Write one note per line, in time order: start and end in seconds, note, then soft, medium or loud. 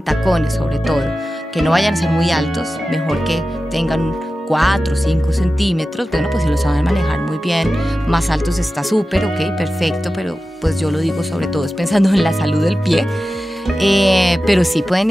0.00 0.10 F#4 medium
0.00 0.10 B4 medium
0.10 1.08 A1 medium
0.10 0.81 A3 medium
0.10 0.53 C#4 medium
0.10 0.53 E4 medium
0.10 0.53 A4 medium
0.10 0.82 A4 medium
0.10 0.52 C#5 medium
0.10 0.87 C#5 medium
0.53 0.85 C#4 soft
0.53 0.85 E4 soft
0.53 0.85 C#5 soft
0.84 1.56 C#4 medium
0.84 1.61 C#4 medium
0.84 1.61 E4 medium
0.84 1.60 A4 medium
0.84 1.62 C#5 medium
0.84 1.61 E5 medium
0.88 1.58 C#5 medium
1.59 2.58 E2 loud
1.59 2.04 C#4 medium
1.59 2.00 E4 medium
1.59 2.04 E4 medium
1.59 2.04 A4 medium
1.59 2.01 E5 medium
1.59 2.02 A5 medium
1.63 2.03 C#5 medium
2.02 2.35 C#4 soft
2.02 2.33 E4 medium
2.02 2.35 E4 medium
2.02 2.36 C#5 medium
2.02 2.34 E5 medium
2.02 2.36 G#5 medium
2.33 2.74 C#4 medium
2.33 2.79 C#4 medium
2.33 2.79 E4 medium
2.33 2.79 A4 medium
2.33 2.76 F#5 medium
2.37 2.78 C#5 medium
2.76 3.07 C#4 medium
2.76 3.11 C#5 medium
2.76 3.08 E5 medium
2.81 3.11 C#4 soft
2.81 3.12 E4 medium
2.81 3.10 C#5 medium
3.09 4.09 F#1 medium
3.09 4.57 A#3 medium
3.09 3.55 C#4 medium
3.09 3.55 F#4 medium
3.09 3.54 A#4 medium
3.09 4.58 A#4 medium
3.09 4.65 D#5 medium
3.13 3.53 C#5 medium
3.54 3.86 C#4 soft
3.54 3.86 F#4 soft
3.54 3.87 C#5 medium
3.87 4.62 C#4 medium
3.87 4.62 F#4 medium
3.87 4.60 A#4 medium
3.87 4.63 C#5 medium
4.60 5.60 C#2 loud
4.60 5.33 A#3 medium
4.60 5.05 C#4 medium
4.60 5.04 F#4 medium
4.60 5.05 A#4 medium
4.60 5.34 C#5 medium
4.60 5.03 C#5 medium
4.64 5.35 A#4 medium
5.04 5.36 C#4 soft
5.04 5.36 F#4 soft
5.04 5.36 C#5 medium
5.36 5.81 C#4 medium
5.36 5.79 F#4 medium
5.36 5.80 A#4 medium
5.36 5.78 C#5 medium
5.80 6.12 C#4 soft
5.80 6.12 F#4 medium
5.80 6.12 C#5 medium
6.12 7.11 C#2 medium
6.12 6.84 B3 medium
6.12 6.56 F4 medium
6.12 6.56 G#4 medium
6.12 6.56 B4 medium
6.12 6.86 B4 medium
6.12 6.55 C#5 medium
6.12 6.91 D#5 medium
6.56 6.87 F4 soft
6.56 6.88 G#4 soft
6.56 6.88 C#5 medium
6.88 7.60 G#3 medium
6.88 7.63 F4 medium
6.88 7.64 G#4 medium
6.88 7.61 G#4 medium
6.88 7.63 B4 medium
6.88 7.64 C#5 medium
6.88 7.65 C#5 medium
7.63 8.62 G#1 loud
7.63 9.12 C#4 medium
7.63 8.08 F4 medium
7.63 8.07 G#4 medium
7.63 8.07 B4 medium
7.63 8.06 C#5 medium
7.63 9.12 C#5 medium
7.63 9.12 F5 medium
8.07 8.38 F4 soft
8.07 8.39 G#4 medium
8.07 8.39 C#5 medium
8.39 8.83 F4 medium
8.39 8.82 G#4 medium
8.39 8.83 B4 medium
8.39 8.81 C#5 medium
8.82 9.15 F4 medium
8.82 9.15 G#4 medium
8.82 9.15 C#5 medium
9.14 10.13 F#2 medium
9.14 11.39 D#4 medium
9.14 9.58 F#4 medium
9.14 9.57 B4 medium
9.14 9.58 D#5 medium
9.14 11.38 D#5 medium
9.14 9.56 F#5 medium
9.14 11.38 F#5 loud
9.57 9.88 F#4 soft
9.57 9.89 B4 soft
9.57 9.90 F#5 soft
9.89 10.66 F#4 medium
9.89 10.66 B4 medium
9.89 10.65 D#5 medium
9.89 10.66 F#5 medium
10.65 11.64 F#2 loud
10.65 11.09 C#4 medium
10.65 11.08 F#4 medium
10.65 11.09 A#4 medium
10.65 11.07 C#5 medium
11.08 11.40 C#4 medium
11.08 11.41 F#4 medium
11.08 11.41 C#5 medium
11.40 11.85 C#4 medium
11.40 11.84 F#4 medium
11.40 11.84 A#4 medium
11.40 11.82 C#5 medium
11.84 12.17 C#4 soft
11.84 12.17 F#4 soft
11.84 12.17 C#5 medium
12.16 13.15 G#2 medium
12.16 12.88 B3 medium
12.16 12.60 D#4 medium
12.16 12.59 G#4 medium
12.16 12.58 B4 medium
12.16 12.90 B4 medium
12.16 12.96 D#5 medium
12.59 12.91 D#4 soft
12.59 12.92 G#4 soft
12.59 12.91 B4 soft
12.90 13.63 A#3 medium
12.90 13.66 D#4 medium
12.90 13.68 G#4 medium
12.90 13.68 A#4 medium
12.90 13.70 C#5 medium
12.95 13.65 A#4 medium
13.65 14.65 D#2 loud
13.65 14.90 B3 medium
13.65 14.11 D#4 medium
13.65 14.11 G#4 medium
13.65 14.10 B4 medium
13.70 14.90 B4 medium
13.70 14.90 D#5 medium
14.11 14.42 D#4 soft
14.11 14.42 G#4 soft
14.11 14.42 B4 medium
14.43 14.86 D#4 medium
14.43 14.85 G#4 medium
14.43 14.84 B4 medium
14.86 14.90 G#4 medium
14.86 14.90 B4 medium